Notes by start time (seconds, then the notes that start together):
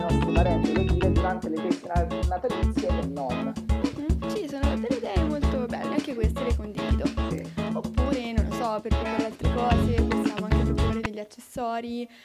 0.09 C#2 A3 C#4 E4 G#4 A4, muted clean electric guitar stroke, closed hi-hat, muted conga, high conga
0.22 E3 A3 C#4 E4 G#4, closed hi-hat
0.28 F#4
0.36 B1 F#3, kick, closed hi-hat, high conga
0.45 A1 A3 A4
0.49 C#4 E4 G#4, closed hi-hat
0.63 F#4, snare, muted conga, high conga
0.76 D#1 A3, snare, closed hi-hat
0.89 E1, muted clean electric guitar stroke, kick, closed hi-hat, low conga
1.02 F1 F#3 A3 C#4 E4 G#4, closed hi-hat
1.16 A3 E4 G#4 C#5, kick, closed hi-hat, muted conga, low conga
1.30 muted clean electric guitar stroke, closed hi-hat, muted conga
1.42 muted clean electric guitar stroke, closed hi-hat, high conga
1.56 A3 E4 G#4 C#5, closed hi-hat
1.69 muted clean electric guitar stroke, snare, muted conga
1.84 muted clean electric guitar stroke
1.95 kick, closed hi-hat, high conga, low conga
2.10 A3 E4 G#4 C#5, closed hi-hat
2.23 muted clean electric guitar stroke, kick, closed hi-hat
2.37 muted clean electric guitar stroke
2.50 A3 E4 G#4 C#5, closed hi-hat, high conga
2.63 muted clean electric guitar stroke, kick, closed hi-hat
2.76 muted clean electric guitar stroke, snare, high conga
2.89 A3 E4 G#4 C#5, kick, closed hi-hat, muted conga
3.02 muted clean electric guitar stroke, closed hi-hat, low conga
3.16 muted clean electric guitar stroke, snare, closed hi-hat
3.29 A3 E4 G#4 D#5, closed hi-hat, muted conga, low conga
3.43 muted clean electric guitar stroke, muted conga
3.56 muted clean electric guitar stroke, closed hi-hat, high conga
3.69 A3 E4 G#4 C#5, kick, closed hi-hat
3.83 muted clean electric guitar stroke, snare, muted conga
3.96 muted clean electric guitar stroke, closed hi-hat
4.09 kick, closed hi-hat, high conga, low conga
4.22 A3 E4 G#4 C#5, closed hi-hat
4.36 muted clean electric guitar stroke, closed hi-hat, muted conga
4.49 muted clean electric guitar stroke, closed hi-hat, muted conga
4.62 A3 E4 G#4 C#5, kick, closed hi-hat, high conga
4.76 muted clean electric guitar stroke, closed hi-hat
4.89 muted clean electric guitar stroke, snare, high conga
5.04 snare, closed hi-hat, muted conga
5.16 A3 E4 G#4 C#5, kick, closed hi-hat, low conga
5.29 muted clean electric guitar stroke, snare, closed hi-hat
5.42 A3 E4 G#4 C#5, kick, closed hi-hat, muted conga, low conga
5.55 muted clean electric guitar stroke
5.69 muted clean electric guitar stroke, closed hi-hat, high conga
5.83 A3 E4 G#4 C#5, closed hi-hat
5.97 muted clean electric guitar stroke, snare, muted conga
6.10 muted clean electric guitar stroke, closed hi-hat, muted conga
6.24 kick, closed hi-hat, high conga, low conga
6.36 A3 E4 G#4 C#5, closed hi-hat
6.50 kick, closed hi-hat
6.64 muted clean electric guitar stroke, muted conga
6.77 A3 E4 G#4 C#5, closed hi-hat, high conga
6.91 muted clean electric guitar stroke, kick, closed hi-hat
7.04 muted clean electric guitar stroke, snare, high conga
7.17 A3 E4 G#4 C#5, kick, snare, closed hi-hat
7.30 muted clean electric guitar stroke, closed hi-hat, low conga
7.45 muted clean electric guitar stroke, snare, closed hi-hat
7.57 A3 E4 G#4 D#5, closed hi-hat, muted conga, low conga
7.71 muted clean electric guitar stroke, closed hi-hat, muted conga
7.84 muted clean electric guitar stroke, closed hi-hat, high conga
7.97 A3 E4 G#4 C#5, kick, closed hi-hat
8.11 muted clean electric guitar stroke, snare, muted conga
8.24 muted clean electric guitar stroke, closed hi-hat, muted conga
8.38 kick, closed hi-hat, high conga, low conga
8.51 A3 E4 G#4 C#5, closed hi-hat
8.64 muted clean electric guitar stroke, closed hi-hat
8.77 muted clean electric guitar stroke, closed hi-hat, muted conga
8.91 A3 E4 G#4 C#5, kick, closed hi-hat, high conga
9.04 C#4 E4 A4, muted clean electric guitar stroke, closed hi-hat
9.18 muted clean electric guitar stroke, snare, high conga
9.31 muted clean electric guitar stroke, snare, closed hi-hat, muted conga
9.44 A3 E4 G#4 C#5, kick, closed hi-hat, low conga
9.57 A3 E4 G#4 C#5, closed hi-hat
9.71 F#1 F#3 A3 C#4 E4 G#4 C#5, kick, crash, low conga
9.84 muted clean electric guitar stroke, closed hi-hat
9.98 A3 C#4 E4 G#4, muted clean electric guitar stroke, kick, closed hi-hat, high conga
10.11 A3 E4 G#4 C#5, muted fingered electric bass stroke, closed hi-hat
10.24 muted clean electric guitar stroke, snare
10.37 F#3, muted clean electric guitar stroke, closed hi-hat, muted conga
10.51 C#2 A3 C#4 E4 G#4 C#5, kick, open hi-hat, high conga, low conga
10.64 muted clean electric guitar stroke, closed hi-hat
10.77 F#1 A3 E4 G#4 C#5, kick, closed hi-hat
10.91 muted clean electric guitar stroke, closed hi-hat, muted conga